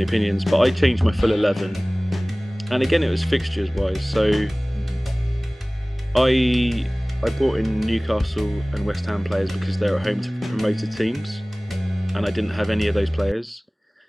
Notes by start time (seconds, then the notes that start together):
0.08 F#2, ride
0.46 snare, ride
0.64 F2, snare, hi-hat pedal
0.83 floor tom
1.01 floor tom
1.18 G#2, kick, crash
1.56 snare, ride
1.75 F#2, hi-hat pedal, ride
2.12 snare, ride
2.29 G#2, ride
2.67 ride
2.84 E2, hi-hat pedal, ride
3.23 ride
3.40 D#2, ride
3.77 kick, ride
3.95 C#2, hi-hat pedal, ride
4.13 snare
4.32 snare, ride
4.49 B1, ride
4.88 ride
5.06 A#1, hi-hat pedal, ride
5.42 A#1, ride
5.60 G#1, ride
5.99 ride
6.16 C#2, hi-hat pedal, ride
6.54 ride
6.71 B1, ride
7.09 ride
7.27 C#2, hi-hat pedal, ride
7.65 ride
7.82 D#2, ride
8.20 kick, ride
8.38 C#2, hi-hat pedal, ride
8.76 ride
8.94 F2, ride
9.32 ride
9.49 F#2, hi-hat pedal, ride
9.88 ride
10.04 B2, ride
10.42 snare, ride
10.59 A2, hi-hat pedal, ride
10.97 A2, ride
11.15 G#2, ride
11.53 ride
11.71 F#2, hi-hat pedal, ride
12.09 ride
12.26 F2, ride
12.64 ride
12.81 D#2, hi-hat pedal, ride
13.19 ride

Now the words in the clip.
opinions. But I changed my full eleven, and again, it was fixtures wise. So mm-hmm. I I brought in Newcastle and West Ham players because they're at home to promoted teams, and I didn't have any of those players.